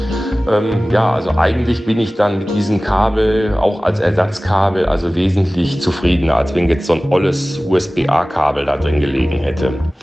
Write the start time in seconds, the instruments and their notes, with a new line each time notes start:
Already playing: fm bass A#1, soft synth lead A#4
0.09 fm electric piano G#3 C4 C#4 F4 A#4
0.32 fm bass A#1
0.72 fm bass A#2
0.90 fm bass A#2
1.29 fm bass D#2
2.47 fm electric piano G#3 C4 C#4 F4 A#4
2.86 fm bass G#1, fm electric piano G#3 C4 F4 F#4
3.25 fm electric piano G#3 C4 F4 F#4 A#4
3.48 fm bass G#1
3.88 fm bass G#2
4.06 fm bass G#2
4.45 fm bass F#2
4.85 fm bass F#1
5.06 fm bass F#2
5.24 fm bass F#2
5.63 fm bass C#3, fm electric piano G#3 C#4 D#4 F4 A#4
6.02 fm bass C#2, fm electric piano G#3 C#4 D#4 F4 A#4
6.41 fm electric piano G#3 C#4 D#4 F4 A#4
6.64 fm bass C#2
7.03 fm bass C#3
7.22 fm bass C#3
7.61 fm bass G#2
8.01 fm bass C#3
8.78 fm bass D#2, fm electric piano F#3 C#4 D#4 F4 A#4
9.18 fm bass D#2, fm electric piano F#3 C#4 D#4 F4 A#4
9.57 fm electric piano F#3 C#4 D#4 F4 A#4
9.80 fm bass D#2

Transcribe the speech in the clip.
Ähm, ja, also eigentlich bin ich dann mit diesem Kabel auch als Ersatzkabel also wesentlich zufriedener, als wenn jetzt so ein olles USB-A-Kabel da drin gelegen hätte.